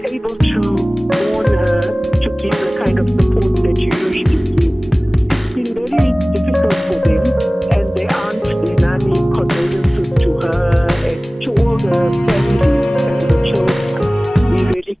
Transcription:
0.07 closed hi-hat
0.29 closed hi-hat
0.40 upright bass A#1, tine electric piano G#3 A#3 C#4 D#4, kick, closed hi-hat
0.63 closed hi-hat
0.75 tine electric piano F4, closed hi-hat
0.97 closed hi-hat
1.10 tine electric piano C#5, snare, clap, closed hi-hat
1.33 muted upright bass stroke, closed hi-hat
1.44 upright bass G#1, tine electric piano C5, kick, closed hi-hat
1.67 closed hi-hat
1.82 closed hi-hat
2.02 muted upright bass stroke, closed hi-hat
2.13 upright bass C#2, kick, closed hi-hat
2.39 closed hi-hat
2.49 tine electric piano G#4, snare, clap, closed hi-hat
2.72 closed hi-hat
2.85 upright bass G#1, tine electric piano F#3 A#3 B3, closed hi-hat
3.08 closed hi-hat
3.19 upright bass G#1, tine electric piano F#4, kick, closed hi-hat
3.42 closed hi-hat
3.54 tine electric piano F4, closed hi-hat
3.76 closed hi-hat
3.90 tine electric piano D#4, snare, clap, closed hi-hat
4.12 muted upright bass stroke, closed hi-hat
4.26 upright bass F#1, kick, snare, closed hi-hat
4.46 closed hi-hat
4.58 kick, closed hi-hat
4.83 closed hi-hat
4.92 upright bass G#1, kick, closed hi-hat
5.14 kick, closed hi-hat
5.31 snare, clap, closed hi-hat
5.51 closed hi-hat
5.65 closed hi-hat
5.87 closed hi-hat
5.93 tine electric piano F5
5.98 upright bass D#2, tine electric piano F3 F#3 C#4 D#5, kick, closed hi-hat
6.21 closed hi-hat
6.36 closed hi-hat
6.54 tine electric piano C#5, closed hi-hat
6.71 snare, clap, closed hi-hat
6.91 muted upright bass stroke, closed hi-hat
7.03 upright bass C#2, tine electric piano C5, kick, closed hi-hat
7.25 closed hi-hat
7.37 tine electric piano A#4, closed hi-hat
7.61 muted upright bass stroke, closed hi-hat
7.71 upright bass F2, kick, closed hi-hat
7.97 closed hi-hat
8.10 snare, clap, closed hi-hat
8.31 closed hi-hat
8.42 upright bass A1, tine electric piano G#4, closed hi-hat
8.66 closed hi-hat
8.78 upright bass A#1, tine electric piano C#3 G#3 C4, kick, closed hi-hat
9.00 closed hi-hat
9.12 tine electric piano F4, closed hi-hat
9.34 closed hi-hat
9.51 snare, clap, closed hi-hat
9.70 muted upright bass stroke, closed hi-hat
9.84 upright bass A#1, kick, snare, closed hi-hat
10.04 closed hi-hat
10.12 tine electric piano C5
10.16 tine electric piano A#4, kick, closed hi-hat
10.41 closed hi-hat
10.53 upright bass G#1, closed hi-hat
10.72 kick, closed hi-hat
10.90 snare, clap, closed hi-hat
11.09 closed hi-hat
11.23 closed hi-hat
11.45 closed hi-hat
11.56 upright bass A#1, string section A#2 G#3 A#3, tine electric piano C#3 G#3 C4, kick, closed hi-hat
11.79 closed hi-hat
11.91 tine electric piano F4, closed hi-hat
12.13 closed hi-hat
12.28 upright bass C2, snare, clap, closed hi-hat
12.50 closed hi-hat
12.61 tine electric piano C#5, kick, closed hi-hat
12.83 closed hi-hat
12.95 tine electric piano C#3 G#3 C4 C5, closed hi-hat
13.20 closed hi-hat
13.30 upright bass A#1, tine electric piano A#4, kick, closed hi-hat
13.55 closed hi-hat
13.69 snare, clap, closed hi-hat
13.89 closed hi-hat
14.00 upright bass G#1, string section D#3 F#4 A#4, tine electric piano G#4, closed hi-hat
14.24 closed hi-hat
14.36 upright bass G#1, tine electric piano F#3 A#3 B3, kick, closed hi-hat
14.58 closed hi-hat

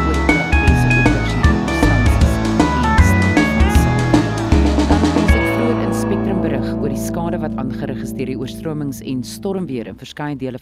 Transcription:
Already playing: upright bass C#2, steel-string acoustic guitar E2 B2 E3 G#3 D4 E4, clean electric guitar E2 B2 E5
0.13 steel-string acoustic guitar E3 G#3 D4 E4, snare, ride
0.28 clean electric guitar E2 C#3 F#5, upright bass E2, steel-string acoustic guitar E3 G#3 D4 E4, snare, ride
0.51 clean electric guitar E2 C#3 G#5, steel-string acoustic guitar E3 G#3 D4 E4, kick, snare, ride
0.67 upright bass E1, steel-string acoustic guitar E2 B2 E3 G#3 D4 E4, clean electric guitar E2 B2, kick, ride
0.90 steel-string acoustic guitar E3 G#3 D4 E4, clean electric guitar G#5, snare, ride
1.05 upright bass A1, clean electric guitar E2 C#3 F#5, steel-string acoustic guitar E3 G#3 D4 E4, snare, ride
1.28 clean electric guitar E2 C#3 E5, steel-string acoustic guitar E3 G#3 D4 E4, ride
1.43 upright bass C#2, steel-string acoustic guitar E2 B2 E3 G#3 D4 E4, clean electric guitar E2 B2 D5, kick, snare, ride
1.67 steel-string acoustic guitar E3 G#3 D4 E4, clean electric guitar D5, snare, ride
1.82 upright bass G#1, clean electric guitar E2 C#3 D5, steel-string acoustic guitar E3 G#3 D4 E4, snare, ride
2.05 clean electric guitar E2 C#3 C#5, steel-string acoustic guitar E3 G#3 D4 E4, kick, snare, ride
2.20 upright bass A1, steel-string acoustic guitar A2 E3 G3 C#4 E4, clean electric guitar A2 E3, kick, ride
2.43 steel-string acoustic guitar G3 C#4 E4, snare, ride
2.57 upright bass D2, clean electric guitar A2 F#3 B4, steel-string acoustic guitar E3 G3 C#4 E4, snare, ride
2.81 clean electric guitar A2 F#3 A4, steel-string acoustic guitar G3 C#4 E4, ride
2.97 upright bass F#2, steel-string acoustic guitar A2 E3 G3 C#4 E4, clean electric guitar A2 E3 B4, kick, ride
3.20 steel-string acoustic guitar G3 C#4 E4, snare, ride
3.35 upright bass D2, clean electric guitar A2 F#3 C#5, steel-string acoustic guitar E3 G3 C#4 E4, snare, ride
3.59 clean electric guitar A2 F#3 G#4, steel-string acoustic guitar G3 C#4 E4, kick, ride
3.74 upright bass E1, clean electric guitar E2 B2, steel-string acoustic guitar E2 B2 E3 G#3 D4 E4, kick, ride
3.98 steel-string acoustic guitar E3 G#3 D4 E4, snare, ride
4.13 upright bass A1, clean electric guitar E2 C#3, steel-string acoustic guitar E3 G#3 D4 E4, snare, ride
4.36 clean electric guitar E2 C#3, steel-string acoustic guitar E3 G#3 D4 E4, ride
4.45 clean electric guitar F#4
4.51 upright bass C#2, steel-string acoustic guitar E2 B2 E3 G#3 D4 E4, clean electric guitar E2 B2, kick, snare
4.65 snare
4.74 steel-string acoustic guitar E3 G#3 D4 E4, snare
4.89 clean electric guitar E2 C#3, upright bass E2, steel-string acoustic guitar E3 G#3 D4 E4, snare
5.03 snare
5.13 clean electric guitar E2 C#3, steel-string acoustic guitar E3 G#3 D4 E4, snare
5.24 steel-string acoustic guitar A2, clean electric guitar A2
5.28 upright bass A1, clean electric guitar E3 G3 C#4 E4 B4 C#5, steel-string acoustic guitar G3, kick
5.33 steel-string acoustic guitar B3
5.37 steel-string acoustic guitar C#4
5.41 steel-string acoustic guitar E4

